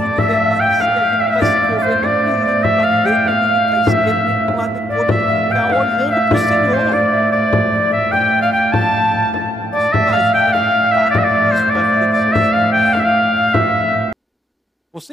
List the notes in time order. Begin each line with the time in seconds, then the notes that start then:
Already playing: A2 G5 A5
0.00 D5
0.18 A2 E5, frame drum
0.41 F5
0.59 G5, frame drum
0.80 F5, frame drum
1.01 F5
1.19 E5 F5, frame drum
1.26 E5 F5
1.32 E5
1.41 D5, frame drum
1.62 D5
1.79 C5 D5
1.83 C5, frame drum
2.03 D5, frame drum
2.24 E5
2.44 D5, frame drum
2.63 E5, frame drum
2.84 F5
3.05 G5, frame drum
3.26 F5, frame drum
3.66 F5, frame drum
3.87 E5, frame drum
4.07 frame drum
4.28 E5, frame drum
4.48 frame drum
4.68 frame drum
4.89 D5, frame drum
5.08 A2 E5, frame drum
5.29 F5
5.50 G5
5.70 F5, frame drum
5.90 F5
6.06 F5
6.11 E5
6.30 D5, frame drum
6.51 D5
6.71 C5, frame drum
6.92 D5, frame drum
7.12 E5
7.32 D5, frame drum
7.53 frame drum
7.72 D5
7.92 E5, frame drum
8.11 G5, frame drum
8.42 F5
8.52 G5, frame drum
8.72 A5, frame drum
9.14 frame drum
9.34 frame drum
9.73 D5, frame drum
9.93 A2 E5, frame drum
10.13 F5
10.34 G5, frame drum
10.53 F5, frame drum
10.91 E5, frame drum
11.11 D5
11.15 E5, frame drum
11.24 D5
11.28 D5
11.51 C5, frame drum
11.70 D5
11.75 D5, frame drum
11.95 E5
12.12 D5, frame drum
12.32 E5, frame drum
12.53 F5
12.72 G5, frame drum
12.93 F5, frame drum
13.00 E5
13.04 F5
13.35 F5, frame drum
13.54 E5, frame drum
13.94 frame drum